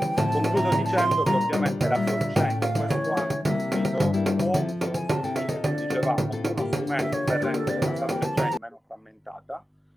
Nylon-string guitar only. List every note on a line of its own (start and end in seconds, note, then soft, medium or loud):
0.00 0.15 E3 medium
0.00 0.13 G3 medium
0.00 0.13 C#4 medium
0.00 0.13 E4 medium
0.17 0.69 A2 medium
0.17 0.54 F3 medium
0.17 0.54 C4 medium
0.17 0.54 E4 medium
0.57 0.94 F3 medium
0.57 0.94 C4 medium
0.57 0.95 E4 medium
0.72 1.24 A2 medium
0.99 1.15 F3 medium
0.99 1.15 C4 medium
0.99 1.16 E4 medium
1.26 1.78 A#2 medium
1.26 1.43 G3 medium
1.26 1.43 D4 medium
1.26 1.43 F4 medium
1.53 1.79 G3 medium
1.53 1.79 D4 medium
1.53 1.79 F4 medium
1.81 2.33 A#2 medium
1.95 2.32 G3 medium
1.95 2.32 D4 medium
1.95 2.32 F4 medium
2.36 2.88 A2 medium
2.36 2.61 A3 medium
2.36 2.62 C#4 medium
2.36 2.62 E4 medium
2.76 3.13 A3 medium
2.76 3.13 C#4 medium
2.76 3.13 E4 medium
2.91 3.42 E3 medium
3.17 3.33 A3 medium
3.17 3.33 C#4 medium
3.17 3.34 E4 medium
3.45 3.97 C3 medium
3.45 3.68 G3 medium
3.45 3.68 A#3 medium
3.45 3.68 E4 medium
3.72 3.98 G3 medium
3.72 3.98 A#3 medium
3.72 3.98 E4 medium
4.00 4.51 G2 medium
4.13 4.50 G3 medium
4.13 4.50 A#3 medium
4.13 4.50 E4 medium
4.54 5.06 F3 medium
4.54 4.70 C4 medium
4.54 4.70 E4 medium
4.54 4.71 A4 medium
4.81 5.07 C4 medium
4.81 5.07 E4 medium
4.81 5.07 A4 medium
5.09 5.61 C3 medium
5.23 5.46 C4 medium
5.23 5.46 E4 medium
5.23 5.46 A4 medium
5.49 5.86 C4 medium
5.49 5.86 F4 medium
5.49 5.86 A4 medium
5.64 6.16 D3 medium
5.90 6.27 C4 medium
5.90 6.27 F4 medium
5.90 6.28 A4 medium
6.18 6.70 A2 medium
6.32 6.55 C4 medium
6.32 6.55 F4 medium
6.32 6.56 A4 medium
6.58 6.95 A#3 medium
6.58 6.95 F4 medium
6.58 6.96 G4 medium
6.73 7.25 D3 medium
7.00 7.26 A#3 medium
7.00 7.26 F4 medium
7.00 7.26 G4 medium
7.28 7.80 D3 medium
7.42 7.65 A#3 medium
7.42 7.65 F4 medium
7.42 7.65 G4 medium
7.67 8.05 A#3 medium
7.67 8.05 C4 medium
7.67 8.05 G4 medium
7.83 8.35 E3 medium
8.10 8.46 A#3 medium
8.10 8.47 C4 soft
8.10 8.47 G4 medium
8.38 8.57 E3 medium
8.52 8.57 A#3 medium
8.52 8.57 C4 medium
8.52 8.57 G4 medium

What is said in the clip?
Concludo okay. dicendo che ovviamente la blockchain in questo ambito può uh, fornire, come dicevamo, uno strumento per rendere la supply chain meno frammentata.